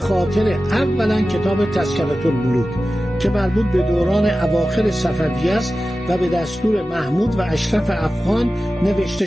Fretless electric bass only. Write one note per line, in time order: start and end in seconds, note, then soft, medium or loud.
0.02 2.26 F#1 medium
2.26 2.73 A#1 medium
2.76 3.23 A#1 medium
3.26 3.97 B1 medium
4.01 4.24 D#2 medium
4.27 6.76 B1 medium
6.76 7.23 G#1 medium
7.26 7.97 A#1 medium
8.01 9.19 A#1 medium